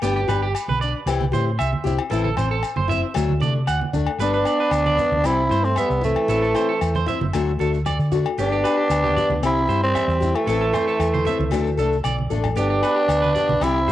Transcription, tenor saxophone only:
4.23 D4
5.26 E4
5.64 C4
5.79 B3
6.05 A3
8.40 D4
9.45 E4
9.83 C4
10.35 A3
12.58 D4
13.63 E4

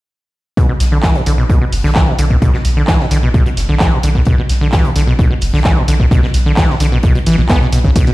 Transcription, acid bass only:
0.57 B2
0.69 B2
0.92 D3
1.03 E3
1.15 B2
1.26 D3
1.38 B2
1.50 B2
1.61 B2
1.84 D3
1.96 E3
2.07 B2
2.19 D3
2.30 B2
2.42 B2
2.54 B2
2.77 D3
2.88 E3
3.00 B2
3.11 D3
3.23 B2
3.34 B2
3.46 B2
3.69 D3
3.80 E3
3.92 B2
4.04 D3
4.15 B2
4.27 B2
4.38 B2
4.61 D3
4.73 E3
4.84 B2
4.96 D3
5.07 B2
5.19 B2
5.30 B2
5.53 D3
5.65 E3
5.77 B2
5.88 D3
6.00 B2
6.11 B2
6.23 B2
6.46 D3
6.57 E3
6.69 B2
6.80 D3
6.92 B2
7.04 B2
7.15 B2
7.27 E3
7.38 B2
7.50 B3
7.61 B2
7.73 B2
7.84 C#3
7.96 B2
8.07 B2

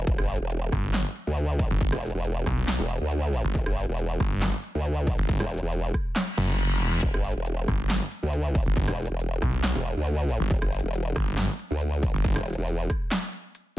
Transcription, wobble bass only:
0.07 E1
0.18 G1
0.40 E1
1.27 D2
1.92 E1
2.14 E1
2.79 E1
3.01 D2
3.55 E1
3.66 G1
3.88 E1
4.75 D2
5.40 E1
5.62 E1
7.03 E1
7.14 G1
7.36 E1
8.23 D2
8.88 E1
9.10 E1
9.75 E1
9.97 D2
10.51 E1
10.62 G1
10.84 E1
11.71 D2
12.36 E1
12.58 E1

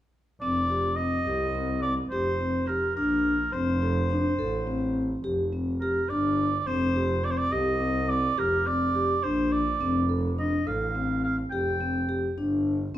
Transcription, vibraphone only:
0.42 C4
0.70 G4
0.98 C4
1.27 G4
1.55 C4
2.12 G4
2.40 C4
2.69 G4
2.97 D4
3.54 C4
3.82 A4
4.10 D4
4.39 A4
4.67 C4
5.24 G4
5.53 C4
5.82 G4
6.10 D4
6.67 C4
6.96 G4
7.24 C4
7.52 G4
7.80 C4
8.38 G4
8.67 C4
8.95 G4
9.24 D4
9.80 C4
10.09 A4
10.38 D4
10.67 A4
10.95 C4
11.52 G4
11.80 C4
12.09 G4
12.38 D4

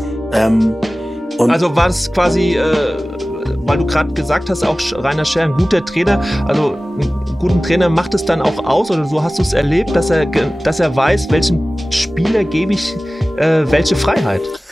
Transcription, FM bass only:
Already playing: C2
1.78 G1
2.26 C2
3.46 C2
3.69 C2
6.06 C2
6.31 C2
7.01 C2
9.40 G1
9.87 C2
11.08 C2
11.30 C2
13.68 C2
13.94 C2

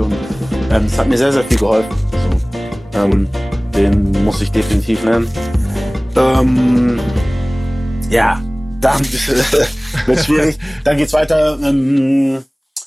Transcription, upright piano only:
0.11 E4 G4 C5
0.53 E4 G4 C5
0.92 F4 A4 C5
1.31 F4 A4 C5
1.72 F4 A4 C5
2.12 F4 A4 C5
2.54 F4 A#4 D5
2.93 F4 A#4 D5
3.34 F4 A#4 D5
3.74 F4 A#4 D5
4.14 F4 A4 C5
4.54 F4 A4 C5
4.94 F4 A4 C5
5.35 F4 A4 C5
5.76 G4 A#4 D5
6.17 G4 A#4 D5
6.57 G4 A#4 D5
6.97 G4 A#4 D5
7.16 F4 A4 C5

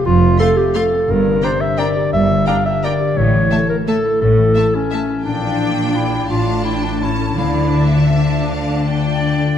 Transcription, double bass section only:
0.06 F1
1.09 G1
2.13 G1
3.17 A1
4.22 A1
5.26 A#1
6.30 A1
7.40 D2

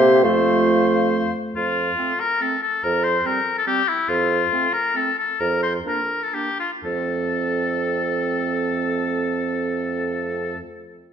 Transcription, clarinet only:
Already playing: A#3
0.24 A3
1.97 C4
2.41 C4
3.25 C4
3.67 C4
4.52 C4
4.95 C4
5.85 D4
6.34 D4
6.84 C4

